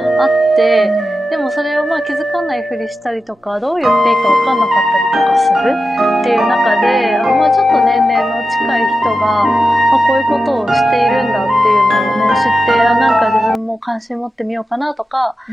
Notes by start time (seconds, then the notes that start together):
Already playing: A#1
0.00 F4 A#4 D#5
0.99 D5
3.83 D#2 D#5 C6 D#6
4.28 G3 D#4 A#4
4.71 A#5
5.13 G3 D#4 A#4 G5 G6
5.55 F2 F5 G#5 F6
5.98 G#3 F4 G#4 D#5 D#6
6.38 D5 A#5 D6
6.81 G#3 F4 G#4 G#5
7.24 G1 C5 G5 C6
7.69 A#3 D#4 G4 A#4 A#5
8.15 D#5 A#5 D#6
8.60 A#3 D#4 G4
9.02 G1 C6
9.43 A#3 D#4 G4 A#5
10.28 A#3 D#4 G4
10.68 F1 F5 G#5 F6
11.09 G#3 C4 G#4 A#5
11.49 C6
11.90 G#3 C4 G#4 G#5 G#6
12.29 G1 G5 A#5 G6
12.69 G3 A#3 A#4 F5 F6
13.09 E5 A5 E6
13.49 G3 A#3 A#4 G5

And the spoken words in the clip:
あって、うんでもそれをまあ気づかないふりしたりとか、どう言っていいかわかんなかったりとかするっていう中で、あまあちょっと年齢の近い人が、まあこういうことをしているんだっていうのをね、知って、あ、なんか自分も関心持ってみようかなとか、